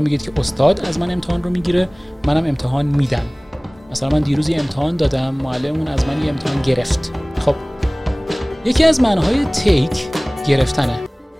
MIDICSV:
0, 0, Header, 1, 6, 480
1, 0, Start_track
1, 0, Tempo, 465839
1, 373, Time_signature, 4, 2, 24, 8
1, 11398, End_track
2, 0, Start_track
2, 0, Title_t, "String section"
2, 0, Program_c, 0, 48
2, 9979, Note_on_c, 0, 74, 69
2, 9980, Note_on_c, 0, 69, 69
2, 9980, Note_on_c, 0, 81, 80
2, 9982, Note_on_c, 0, 66, 76
2, 11398, Note_off_c, 0, 66, 0
2, 11398, Note_off_c, 0, 69, 0
2, 11398, Note_off_c, 0, 74, 0
2, 11398, Note_off_c, 0, 81, 0
2, 11398, End_track
3, 0, Start_track
3, 0, Title_t, "Twelve-string acoustic guitar"
3, 0, Program_c, 1, 25
3, 6140, Note_on_c, 1, 40, 77
3, 6149, Note_on_c, 1, 47, 66
3, 6155, Note_on_c, 1, 52, 69
3, 6156, Note_on_c, 1, 55, 79
3, 6161, Note_on_c, 1, 64, 71
3, 6167, Note_on_c, 1, 67, 81
3, 6626, Note_off_c, 1, 40, 0
3, 6631, Note_off_c, 1, 47, 0
3, 6634, Note_off_c, 1, 52, 0
3, 6637, Note_off_c, 1, 64, 0
3, 6639, Note_on_c, 1, 40, 72
3, 6643, Note_on_c, 1, 47, 75
3, 6645, Note_on_c, 1, 52, 72
3, 6649, Note_off_c, 1, 55, 0
3, 6653, Note_on_c, 1, 55, 69
3, 6655, Note_on_c, 1, 64, 74
3, 6656, Note_off_c, 1, 67, 0
3, 6661, Note_on_c, 1, 67, 79
3, 6861, Note_off_c, 1, 67, 0
3, 6872, Note_off_c, 1, 64, 0
3, 6873, Note_on_c, 1, 67, 55
3, 6875, Note_off_c, 1, 40, 0
3, 6877, Note_off_c, 1, 47, 0
3, 6878, Note_off_c, 1, 52, 0
3, 6883, Note_off_c, 1, 55, 0
3, 6884, Note_on_c, 1, 64, 49
3, 6897, Note_on_c, 1, 55, 44
3, 6904, Note_on_c, 1, 52, 40
3, 7089, Note_off_c, 1, 52, 0
3, 7101, Note_off_c, 1, 55, 0
3, 7102, Note_on_c, 1, 52, 61
3, 7109, Note_off_c, 1, 64, 0
3, 7112, Note_off_c, 1, 67, 0
3, 7114, Note_on_c, 1, 55, 64
3, 7122, Note_on_c, 1, 64, 66
3, 7131, Note_on_c, 1, 67, 68
3, 7333, Note_off_c, 1, 67, 0
3, 7341, Note_off_c, 1, 64, 0
3, 7345, Note_on_c, 1, 67, 53
3, 7346, Note_off_c, 1, 52, 0
3, 7352, Note_off_c, 1, 55, 0
3, 7354, Note_on_c, 1, 64, 54
3, 7364, Note_on_c, 1, 55, 47
3, 7372, Note_on_c, 1, 52, 42
3, 7566, Note_off_c, 1, 52, 0
3, 7570, Note_off_c, 1, 55, 0
3, 7570, Note_on_c, 1, 40, 73
3, 7573, Note_on_c, 1, 47, 79
3, 7575, Note_off_c, 1, 64, 0
3, 7577, Note_off_c, 1, 67, 0
3, 7579, Note_on_c, 1, 52, 77
3, 7582, Note_on_c, 1, 55, 84
3, 7588, Note_on_c, 1, 64, 86
3, 7589, Note_on_c, 1, 67, 80
3, 8034, Note_off_c, 1, 40, 0
3, 8038, Note_on_c, 1, 43, 74
3, 8041, Note_off_c, 1, 55, 0
3, 8043, Note_off_c, 1, 47, 0
3, 8047, Note_on_c, 1, 50, 81
3, 8049, Note_off_c, 1, 52, 0
3, 8050, Note_off_c, 1, 67, 0
3, 8053, Note_on_c, 1, 55, 71
3, 8058, Note_on_c, 1, 58, 74
3, 8059, Note_off_c, 1, 64, 0
3, 8062, Note_on_c, 1, 67, 77
3, 8063, Note_on_c, 1, 62, 84
3, 8509, Note_off_c, 1, 43, 0
3, 8516, Note_off_c, 1, 55, 0
3, 8517, Note_off_c, 1, 50, 0
3, 8521, Note_on_c, 1, 43, 74
3, 8524, Note_off_c, 1, 58, 0
3, 8529, Note_on_c, 1, 50, 75
3, 8529, Note_on_c, 1, 55, 73
3, 8531, Note_off_c, 1, 67, 0
3, 8536, Note_off_c, 1, 62, 0
3, 8536, Note_on_c, 1, 58, 77
3, 8541, Note_on_c, 1, 62, 76
3, 8543, Note_on_c, 1, 67, 78
3, 8749, Note_off_c, 1, 67, 0
3, 8762, Note_on_c, 1, 67, 57
3, 8764, Note_off_c, 1, 62, 0
3, 8772, Note_off_c, 1, 43, 0
3, 8774, Note_off_c, 1, 58, 0
3, 8776, Note_off_c, 1, 50, 0
3, 8776, Note_off_c, 1, 55, 0
3, 8777, Note_on_c, 1, 62, 50
3, 8786, Note_on_c, 1, 58, 48
3, 8794, Note_on_c, 1, 55, 46
3, 8984, Note_off_c, 1, 55, 0
3, 8997, Note_off_c, 1, 58, 0
3, 8997, Note_on_c, 1, 55, 62
3, 9009, Note_on_c, 1, 58, 65
3, 9011, Note_off_c, 1, 62, 0
3, 9012, Note_off_c, 1, 67, 0
3, 9023, Note_on_c, 1, 62, 65
3, 9032, Note_on_c, 1, 67, 71
3, 9244, Note_off_c, 1, 67, 0
3, 9249, Note_off_c, 1, 55, 0
3, 9252, Note_off_c, 1, 62, 0
3, 9255, Note_off_c, 1, 58, 0
3, 9256, Note_on_c, 1, 67, 52
3, 9265, Note_on_c, 1, 62, 49
3, 9273, Note_on_c, 1, 58, 51
3, 9281, Note_on_c, 1, 55, 48
3, 9488, Note_on_c, 1, 43, 89
3, 9491, Note_off_c, 1, 55, 0
3, 9495, Note_off_c, 1, 62, 0
3, 9497, Note_off_c, 1, 58, 0
3, 9497, Note_off_c, 1, 67, 0
3, 9498, Note_on_c, 1, 50, 79
3, 9503, Note_on_c, 1, 55, 83
3, 9508, Note_on_c, 1, 62, 90
3, 9509, Note_on_c, 1, 58, 83
3, 9517, Note_on_c, 1, 67, 87
3, 9727, Note_off_c, 1, 62, 0
3, 9730, Note_off_c, 1, 67, 0
3, 9733, Note_off_c, 1, 43, 0
3, 9734, Note_on_c, 1, 66, 63
3, 9738, Note_off_c, 1, 50, 0
3, 9740, Note_off_c, 1, 55, 0
3, 9740, Note_on_c, 1, 62, 64
3, 9742, Note_off_c, 1, 58, 0
3, 9747, Note_on_c, 1, 57, 57
3, 9754, Note_on_c, 1, 50, 54
3, 10429, Note_off_c, 1, 50, 0
3, 10441, Note_on_c, 1, 50, 73
3, 10442, Note_off_c, 1, 57, 0
3, 10443, Note_off_c, 1, 62, 0
3, 10446, Note_on_c, 1, 57, 76
3, 10452, Note_off_c, 1, 66, 0
3, 10455, Note_on_c, 1, 62, 85
3, 10463, Note_on_c, 1, 66, 82
3, 10664, Note_off_c, 1, 66, 0
3, 10676, Note_on_c, 1, 66, 57
3, 10679, Note_off_c, 1, 62, 0
3, 10686, Note_off_c, 1, 50, 0
3, 10688, Note_off_c, 1, 57, 0
3, 10691, Note_on_c, 1, 62, 56
3, 10706, Note_on_c, 1, 57, 47
3, 10911, Note_off_c, 1, 57, 0
3, 10913, Note_on_c, 1, 50, 64
3, 10916, Note_off_c, 1, 62, 0
3, 10923, Note_off_c, 1, 66, 0
3, 10924, Note_on_c, 1, 57, 68
3, 10929, Note_on_c, 1, 62, 71
3, 10940, Note_on_c, 1, 66, 72
3, 11141, Note_off_c, 1, 66, 0
3, 11153, Note_on_c, 1, 66, 57
3, 11156, Note_off_c, 1, 62, 0
3, 11160, Note_off_c, 1, 50, 0
3, 11165, Note_off_c, 1, 57, 0
3, 11168, Note_on_c, 1, 62, 49
3, 11180, Note_on_c, 1, 57, 45
3, 11394, Note_off_c, 1, 57, 0
3, 11398, Note_off_c, 1, 62, 0
3, 11398, Note_off_c, 1, 66, 0
3, 11398, End_track
4, 0, Start_track
4, 0, Title_t, "Steel-string acoustic guitar"
4, 0, Program_c, 2, 25
4, 0, Note_on_c, 2, 38, 60
4, 0, Note_on_c, 2, 45, 46
4, 0, Note_on_c, 2, 50, 51
4, 0, Note_on_c, 2, 57, 48
4, 0, Note_on_c, 2, 62, 46
4, 0, Note_on_c, 2, 64, 47
4, 128, Note_off_c, 2, 64, 0
4, 141, Note_on_c, 2, 64, 50
4, 349, Note_off_c, 2, 64, 0
4, 370, Note_off_c, 2, 38, 0
4, 377, Note_off_c, 2, 45, 0
4, 383, Note_on_c, 2, 38, 60
4, 390, Note_on_c, 2, 64, 57
4, 421, Note_off_c, 2, 62, 0
4, 850, Note_off_c, 2, 50, 0
4, 862, Note_on_c, 2, 50, 48
4, 1113, Note_off_c, 2, 57, 0
4, 1117, Note_on_c, 2, 57, 47
4, 1341, Note_off_c, 2, 64, 0
4, 1353, Note_on_c, 2, 64, 51
4, 1593, Note_on_c, 2, 45, 49
4, 1598, Note_on_c, 2, 62, 46
4, 1821, Note_off_c, 2, 38, 0
4, 1825, Note_on_c, 2, 43, 56
4, 2064, Note_off_c, 2, 43, 0
4, 2069, Note_off_c, 2, 45, 0
4, 2082, Note_on_c, 2, 45, 53
4, 2282, Note_off_c, 2, 64, 0
4, 2284, Note_off_c, 2, 62, 0
4, 2285, Note_off_c, 2, 57, 0
4, 2305, Note_off_c, 2, 45, 0
4, 2309, Note_on_c, 2, 47, 63
4, 2311, Note_on_c, 2, 66, 57
4, 2782, Note_off_c, 2, 50, 0
4, 2789, Note_off_c, 2, 47, 0
4, 2795, Note_on_c, 2, 50, 53
4, 3034, Note_on_c, 2, 54, 52
4, 3154, Note_off_c, 2, 54, 0
4, 3154, Note_on_c, 2, 57, 40
4, 3271, Note_off_c, 2, 66, 0
4, 3287, Note_on_c, 2, 66, 51
4, 3516, Note_on_c, 2, 42, 55
4, 3522, Note_on_c, 2, 62, 49
4, 3753, Note_off_c, 2, 57, 0
4, 3764, Note_on_c, 2, 57, 52
4, 4000, Note_off_c, 2, 66, 0
4, 4012, Note_on_c, 2, 66, 50
4, 4206, Note_off_c, 2, 42, 0
4, 4209, Note_off_c, 2, 62, 0
4, 4210, Note_off_c, 2, 57, 0
4, 4213, Note_off_c, 2, 66, 0
4, 4228, Note_on_c, 2, 40, 64
4, 4236, Note_off_c, 2, 50, 0
4, 4236, Note_on_c, 2, 67, 57
4, 4711, Note_on_c, 2, 52, 53
4, 4960, Note_on_c, 2, 59, 50
4, 5186, Note_off_c, 2, 67, 0
4, 5199, Note_on_c, 2, 67, 47
4, 5418, Note_off_c, 2, 67, 0
4, 5425, Note_on_c, 2, 47, 51
4, 5433, Note_on_c, 2, 67, 54
4, 5670, Note_off_c, 2, 59, 0
4, 5682, Note_on_c, 2, 59, 49
4, 5903, Note_off_c, 2, 67, 0
4, 5916, Note_on_c, 2, 67, 49
4, 6122, Note_off_c, 2, 47, 0
4, 6123, Note_off_c, 2, 40, 0
4, 6124, Note_off_c, 2, 52, 0
4, 6126, Note_off_c, 2, 67, 0
4, 6129, Note_off_c, 2, 59, 0
4, 6135, Note_on_c, 2, 40, 65
4, 6143, Note_on_c, 2, 52, 55
4, 6155, Note_on_c, 2, 59, 56
4, 6161, Note_on_c, 2, 67, 67
4, 6377, Note_off_c, 2, 67, 0
4, 6381, Note_on_c, 2, 67, 55
4, 6610, Note_off_c, 2, 59, 0
4, 6622, Note_on_c, 2, 59, 56
4, 6846, Note_off_c, 2, 52, 0
4, 6858, Note_on_c, 2, 52, 59
4, 7574, Note_on_c, 2, 47, 63
4, 7807, Note_off_c, 2, 67, 0
4, 7820, Note_on_c, 2, 67, 59
4, 8031, Note_off_c, 2, 40, 0
4, 8031, Note_off_c, 2, 47, 0
4, 8033, Note_off_c, 2, 52, 0
4, 8035, Note_off_c, 2, 59, 0
4, 8035, Note_off_c, 2, 67, 0
4, 8054, Note_on_c, 2, 43, 71
4, 8302, Note_on_c, 2, 62, 53
4, 8528, Note_on_c, 2, 58, 54
4, 8763, Note_on_c, 2, 50, 61
4, 9473, Note_off_c, 2, 50, 0
4, 9486, Note_on_c, 2, 50, 62
4, 9701, Note_off_c, 2, 58, 0
4, 9703, Note_off_c, 2, 43, 0
4, 9703, Note_off_c, 2, 50, 0
4, 9708, Note_off_c, 2, 62, 0
4, 9718, Note_on_c, 2, 38, 69
4, 11398, Note_off_c, 2, 38, 0
4, 11398, End_track
5, 0, Start_track
5, 0, Title_t, "Fingered electric bass"
5, 0, Program_c, 3, 33
5, 0, Note_on_c, 3, 38, 63
5, 333, Note_off_c, 3, 38, 0
5, 371, Note_on_c, 3, 38, 64
5, 2264, Note_off_c, 3, 38, 0
5, 2306, Note_on_c, 3, 35, 66
5, 4194, Note_off_c, 3, 35, 0
5, 4227, Note_on_c, 3, 40, 68
5, 6113, Note_off_c, 3, 40, 0
5, 6157, Note_on_c, 3, 40, 86
5, 6961, Note_off_c, 3, 40, 0
5, 7113, Note_on_c, 3, 40, 84
5, 7916, Note_off_c, 3, 40, 0
5, 8067, Note_on_c, 3, 43, 90
5, 8869, Note_off_c, 3, 43, 0
5, 9018, Note_on_c, 3, 43, 82
5, 9621, Note_off_c, 3, 43, 0
5, 9720, Note_on_c, 3, 38, 91
5, 10529, Note_off_c, 3, 38, 0
5, 10926, Note_on_c, 3, 38, 86
5, 11398, Note_off_c, 3, 38, 0
5, 11398, End_track
6, 0, Start_track
6, 0, Title_t, "Drums"
6, 371, Note_on_c, 9, 43, 63
6, 375, Note_on_c, 9, 36, 80
6, 474, Note_off_c, 9, 43, 0
6, 478, Note_off_c, 9, 36, 0
6, 493, Note_on_c, 9, 47, 59
6, 596, Note_off_c, 9, 47, 0
6, 616, Note_on_c, 9, 47, 59
6, 719, Note_off_c, 9, 47, 0
6, 734, Note_on_c, 9, 43, 62
6, 837, Note_off_c, 9, 43, 0
6, 856, Note_on_c, 9, 38, 59
6, 959, Note_off_c, 9, 38, 0
6, 983, Note_on_c, 9, 47, 62
6, 1086, Note_off_c, 9, 47, 0
6, 1099, Note_on_c, 9, 43, 69
6, 1202, Note_off_c, 9, 43, 0
6, 1337, Note_on_c, 9, 43, 66
6, 1341, Note_on_c, 9, 36, 82
6, 1440, Note_off_c, 9, 43, 0
6, 1444, Note_off_c, 9, 36, 0
6, 1703, Note_on_c, 9, 43, 70
6, 1806, Note_off_c, 9, 43, 0
6, 1829, Note_on_c, 9, 47, 61
6, 1932, Note_off_c, 9, 47, 0
6, 2308, Note_on_c, 9, 43, 66
6, 2309, Note_on_c, 9, 36, 84
6, 2411, Note_off_c, 9, 43, 0
6, 2412, Note_off_c, 9, 36, 0
6, 2428, Note_on_c, 9, 47, 58
6, 2531, Note_off_c, 9, 47, 0
6, 2671, Note_on_c, 9, 43, 69
6, 2774, Note_off_c, 9, 43, 0
6, 3028, Note_on_c, 9, 43, 65
6, 3131, Note_off_c, 9, 43, 0
6, 3268, Note_on_c, 9, 43, 69
6, 3272, Note_on_c, 9, 36, 90
6, 3371, Note_off_c, 9, 43, 0
6, 3375, Note_off_c, 9, 36, 0
6, 3635, Note_on_c, 9, 43, 72
6, 3738, Note_off_c, 9, 43, 0
6, 3753, Note_on_c, 9, 47, 58
6, 3856, Note_off_c, 9, 47, 0
6, 4227, Note_on_c, 9, 43, 64
6, 4233, Note_on_c, 9, 36, 86
6, 4330, Note_off_c, 9, 43, 0
6, 4336, Note_off_c, 9, 36, 0
6, 4352, Note_on_c, 9, 47, 62
6, 4455, Note_off_c, 9, 47, 0
6, 4473, Note_on_c, 9, 47, 60
6, 4576, Note_off_c, 9, 47, 0
6, 4589, Note_on_c, 9, 43, 67
6, 4693, Note_off_c, 9, 43, 0
6, 4711, Note_on_c, 9, 38, 61
6, 4814, Note_off_c, 9, 38, 0
6, 4833, Note_on_c, 9, 47, 59
6, 4936, Note_off_c, 9, 47, 0
6, 4958, Note_on_c, 9, 43, 69
6, 5061, Note_off_c, 9, 43, 0
6, 5198, Note_on_c, 9, 36, 84
6, 5199, Note_on_c, 9, 43, 66
6, 5301, Note_off_c, 9, 36, 0
6, 5302, Note_off_c, 9, 43, 0
6, 5561, Note_on_c, 9, 43, 66
6, 5664, Note_off_c, 9, 43, 0
6, 5684, Note_on_c, 9, 38, 41
6, 5787, Note_off_c, 9, 38, 0
6, 5806, Note_on_c, 9, 48, 46
6, 5909, Note_off_c, 9, 48, 0
6, 5923, Note_on_c, 9, 45, 60
6, 6026, Note_off_c, 9, 45, 0
6, 6042, Note_on_c, 9, 43, 61
6, 6145, Note_off_c, 9, 43, 0
6, 6160, Note_on_c, 9, 36, 92
6, 6163, Note_on_c, 9, 43, 76
6, 6163, Note_on_c, 9, 49, 82
6, 6263, Note_off_c, 9, 36, 0
6, 6266, Note_off_c, 9, 43, 0
6, 6266, Note_off_c, 9, 49, 0
6, 6407, Note_on_c, 9, 43, 76
6, 6407, Note_on_c, 9, 47, 70
6, 6510, Note_off_c, 9, 43, 0
6, 6510, Note_off_c, 9, 47, 0
6, 6647, Note_on_c, 9, 38, 67
6, 6750, Note_off_c, 9, 38, 0
6, 6765, Note_on_c, 9, 43, 74
6, 6869, Note_off_c, 9, 43, 0
6, 7116, Note_on_c, 9, 36, 95
6, 7120, Note_on_c, 9, 43, 79
6, 7219, Note_off_c, 9, 36, 0
6, 7223, Note_off_c, 9, 43, 0
6, 7361, Note_on_c, 9, 43, 76
6, 7464, Note_off_c, 9, 43, 0
6, 7594, Note_on_c, 9, 36, 61
6, 7599, Note_on_c, 9, 47, 65
6, 7697, Note_off_c, 9, 36, 0
6, 7702, Note_off_c, 9, 47, 0
6, 7718, Note_on_c, 9, 43, 77
6, 7821, Note_off_c, 9, 43, 0
6, 8068, Note_on_c, 9, 36, 93
6, 8070, Note_on_c, 9, 43, 74
6, 8171, Note_off_c, 9, 36, 0
6, 8173, Note_off_c, 9, 43, 0
6, 8307, Note_on_c, 9, 36, 63
6, 8312, Note_on_c, 9, 43, 76
6, 8312, Note_on_c, 9, 47, 68
6, 8410, Note_off_c, 9, 36, 0
6, 8415, Note_off_c, 9, 43, 0
6, 8415, Note_off_c, 9, 47, 0
6, 8548, Note_on_c, 9, 38, 70
6, 8651, Note_off_c, 9, 38, 0
6, 8667, Note_on_c, 9, 43, 76
6, 8770, Note_off_c, 9, 43, 0
6, 9022, Note_on_c, 9, 36, 101
6, 9024, Note_on_c, 9, 43, 81
6, 9125, Note_off_c, 9, 36, 0
6, 9127, Note_off_c, 9, 43, 0
6, 9265, Note_on_c, 9, 43, 79
6, 9368, Note_off_c, 9, 43, 0
6, 9500, Note_on_c, 9, 36, 63
6, 9503, Note_on_c, 9, 38, 69
6, 9603, Note_off_c, 9, 36, 0
6, 9606, Note_off_c, 9, 38, 0
6, 9621, Note_on_c, 9, 43, 79
6, 9724, Note_off_c, 9, 43, 0
6, 9744, Note_on_c, 9, 47, 70
6, 9847, Note_off_c, 9, 47, 0
6, 9860, Note_on_c, 9, 47, 70
6, 9963, Note_off_c, 9, 47, 0
6, 9969, Note_on_c, 9, 82, 56
6, 9978, Note_on_c, 9, 36, 99
6, 9981, Note_on_c, 9, 43, 76
6, 10072, Note_off_c, 9, 82, 0
6, 10081, Note_off_c, 9, 36, 0
6, 10084, Note_off_c, 9, 43, 0
6, 10207, Note_on_c, 9, 82, 68
6, 10216, Note_on_c, 9, 43, 77
6, 10216, Note_on_c, 9, 47, 76
6, 10310, Note_off_c, 9, 82, 0
6, 10319, Note_off_c, 9, 43, 0
6, 10319, Note_off_c, 9, 47, 0
6, 10322, Note_on_c, 9, 82, 20
6, 10425, Note_off_c, 9, 82, 0
6, 10443, Note_on_c, 9, 82, 54
6, 10451, Note_on_c, 9, 39, 83
6, 10455, Note_on_c, 9, 38, 70
6, 10546, Note_off_c, 9, 82, 0
6, 10554, Note_off_c, 9, 39, 0
6, 10558, Note_off_c, 9, 38, 0
6, 10573, Note_on_c, 9, 43, 78
6, 10676, Note_off_c, 9, 43, 0
6, 10689, Note_on_c, 9, 82, 76
6, 10793, Note_off_c, 9, 82, 0
6, 10807, Note_on_c, 9, 82, 23
6, 10910, Note_off_c, 9, 82, 0
6, 10926, Note_on_c, 9, 43, 83
6, 10926, Note_on_c, 9, 82, 60
6, 10929, Note_on_c, 9, 36, 98
6, 11029, Note_off_c, 9, 43, 0
6, 11029, Note_off_c, 9, 82, 0
6, 11032, Note_off_c, 9, 36, 0
6, 11162, Note_on_c, 9, 82, 83
6, 11164, Note_on_c, 9, 43, 79
6, 11265, Note_off_c, 9, 82, 0
6, 11267, Note_off_c, 9, 43, 0
6, 11398, End_track
0, 0, End_of_file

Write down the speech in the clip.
میگید که استاد از من امتحان رو می‌گیره منم امتحان میدم. مثلا من دیروزی امتحان دادم معلم اون از من یه امتحان گرفت. خب یکی از معناهای تیک گرفتنه.